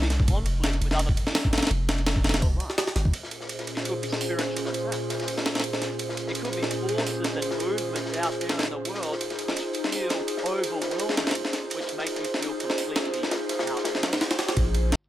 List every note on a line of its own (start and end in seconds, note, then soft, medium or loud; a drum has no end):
0.00 0.27 C2 medium
0.00 snare medium
0.10 snare soft
0.10 ride medium
0.20 kick medium
0.28 0.80 F1 loud
0.28 kick loud
0.28 ride medium
0.46 ride medium
0.64 snare loud
0.64 ride medium
0.73 ride soft
0.81 1.16 F1 medium
0.81 ride medium
0.91 snare medium
0.99 ride medium
1.09 kick medium
1.17 ride medium
1.27 snare medium
1.35 snare loud
1.35 open hi-hat medium
1.45 kick medium
1.53 snare medium
1.53 ride medium
1.58 snare medium
1.58 ride medium
1.63 snare medium
1.63 ride medium
1.67 2.23 F1 loud
1.67 snare medium
1.67 ride medium
1.71 ride medium
1.89 snare loud
1.89 ride medium
1.98 ride soft
2.06 snare loud
2.06 ride medium
2.16 kick medium
2.24 2.59 F1 medium
2.24 snare medium
2.24 ride medium
2.29 snare medium
2.29 ride medium
2.34 snare loud
2.34 ride medium
2.42 kick loud
2.42 ride medium
2.60 ride medium
2.70 snare soft
2.78 snare loud
2.78 ride medium
2.87 snare medium
2.96 3.12 G#1 loud
2.96 snare soft
2.96 ride medium
3.05 kick medium
3.13 5.97 A#2 medium
3.13 5.97 C#4 medium
3.13 5.97 F4 medium
3.13 5.97 G#4 medium
3.13 5.97 C5 medium
3.13 closed hi-hat medium
3.13 ride medium
3.23 snare soft
3.31 closed hi-hat medium
3.31 ride medium
3.40 snare soft
3.49 closed hi-hat medium
3.49 ride medium
3.59 snare soft
3.59 ride soft
3.67 closed hi-hat medium
3.67 ride medium
3.77 snare medium
3.85 closed hi-hat medium
3.85 ride medium
4.03 closed hi-hat medium
4.03 ride medium
4.12 snare medium
4.21 closed hi-hat medium
4.21 open hi-hat medium
4.39 snare medium
4.39 closed hi-hat medium
4.39 ride medium
4.57 closed hi-hat medium
4.57 ride medium
4.65 snare medium
4.74 closed hi-hat medium
4.74 ride medium
4.92 closed hi-hat medium
4.92 ride medium
5.10 snare soft
5.10 closed hi-hat medium
5.10 ride medium
5.20 snare soft
5.20 ride soft
5.28 closed hi-hat medium
5.28 ride medium
5.37 snare soft
5.46 snare medium
5.46 closed hi-hat medium
5.46 ride medium
5.55 snare medium
5.55 closed hi-hat soft
5.55 ride medium
5.60 snare medium
5.60 ride medium
5.64 closed hi-hat medium
5.64 ride medium
5.73 snare medium
5.82 snare soft
5.82 closed hi-hat medium
5.82 ride medium
5.99 8.83 A#2 medium
5.99 8.83 C#4 medium
5.99 8.83 F4 medium
5.99 8.83 G#4 medium
5.99 8.83 C5 loud
5.99 closed hi-hat medium
5.99 ride medium
6.09 snare soft
6.17 closed hi-hat medium
6.17 ride medium
6.27 snare soft
6.35 closed hi-hat medium
6.35 ride medium
6.45 snare soft
6.45 ride soft
6.53 closed hi-hat medium
6.53 ride medium
6.63 snare medium
6.71 closed hi-hat medium
6.71 ride medium
6.89 closed hi-hat medium
6.89 ride medium
6.98 snare medium
7.06 closed hi-hat medium
7.06 open hi-hat medium
7.24 snare medium
7.24 closed hi-hat medium
7.24 ride medium
7.42 closed hi-hat medium
7.42 ride medium
7.51 snare medium
7.59 closed hi-hat medium
7.59 ride medium
7.78 closed hi-hat medium
7.78 ride medium
7.95 snare soft
7.95 closed hi-hat medium
7.95 ride medium
8.06 snare soft
8.14 closed hi-hat medium
8.14 ride medium
8.23 snare soft
8.23 ride medium
8.32 closed hi-hat medium
8.41 closed hi-hat soft
8.41 ride medium
8.49 snare loud
8.49 closed hi-hat medium
8.49 ride medium
8.59 snare medium
8.59 ride medium
8.63 snare medium
8.63 ride medium
8.68 closed hi-hat medium
8.85 11.68 D#4 medium
8.85 11.68 F4 medium
8.85 11.69 G#4 medium
8.85 11.69 C5 medium
8.85 closed hi-hat medium
8.85 ride medium
8.94 snare soft
9.03 closed hi-hat medium
9.03 ride medium
9.12 snare soft
9.21 closed hi-hat medium
9.21 ride medium
9.30 snare soft
9.30 ride soft
9.39 closed hi-hat medium
9.39 ride medium
9.48 snare medium
9.56 closed hi-hat medium
9.56 ride medium
9.73 closed hi-hat medium
9.73 ride medium
9.84 snare medium
9.92 closed hi-hat medium
9.92 open hi-hat medium
10.09 snare medium
10.09 closed hi-hat medium
10.09 ride medium
10.28 closed hi-hat medium
10.28 ride medium
10.37 snare medium
10.46 closed hi-hat medium
10.46 ride medium
10.64 closed hi-hat medium
10.64 ride medium
10.81 snare soft
10.81 closed hi-hat medium
10.81 ride medium
10.90 snare soft
10.90 ride soft
10.99 closed hi-hat medium
10.99 ride medium
11.09 snare medium
11.09 snare soft
11.17 snare medium
11.17 closed hi-hat medium
11.17 ride medium
11.27 snare medium
11.27 closed hi-hat soft
11.27 ride medium
11.31 snare medium
11.31 ride medium
11.35 closed hi-hat medium
11.35 ride medium
11.45 snare medium
11.53 snare soft
11.53 closed hi-hat medium
11.53 ride medium
11.70 14.54 D#4 medium
11.70 14.54 F4 medium
11.70 14.54 G#4 medium
11.70 14.54 C5 loud
11.70 closed hi-hat medium
11.70 ride medium
11.80 snare medium
11.89 closed hi-hat medium
11.89 ride medium
11.98 snare soft
12.07 closed hi-hat medium
12.07 ride medium
12.16 snare soft
12.16 ride soft
12.24 closed hi-hat medium
12.24 ride medium
12.34 snare medium
12.42 closed hi-hat medium
12.42 ride medium
12.60 closed hi-hat medium
12.60 ride medium
12.70 snare medium
12.78 closed hi-hat medium
12.78 open hi-hat medium
12.95 snare loud
12.95 closed hi-hat medium
12.95 ride medium
13.05 ride soft
13.14 closed hi-hat medium
13.14 ride medium
13.23 snare medium
13.31 snare loud
13.31 closed hi-hat medium
13.31 ride medium
13.49 snare soft
13.49 closed hi-hat medium
13.49 ride medium
13.59 snare loud
13.59 closed hi-hat medium
13.67 ride medium
13.76 snare soft
13.76 closed hi-hat medium
13.76 ride soft
13.85 snare loud
13.85 closed hi-hat medium
13.85 ride medium
13.95 snare medium
14.03 snare loud
14.03 snare soft
14.03 closed hi-hat medium
14.03 ride medium
14.12 snare loud
14.12 closed hi-hat soft
14.12 ride medium
14.21 snare loud
14.21 closed hi-hat medium
14.21 ride medium
14.31 snare loud
14.31 ride medium
14.39 snare loud
14.39 closed hi-hat medium
14.39 ride medium
14.48 snare loud
14.48 ride medium
14.56 14.96 A#1 medium
14.56 14.96 C#4 loud
14.56 14.96 F4 medium
14.56 14.96 G#4 medium
14.56 14.96 C5 loud
14.56 kick loud
14.56 ride medium
14.74 ride medium
14.92 snare loud
14.92 ride medium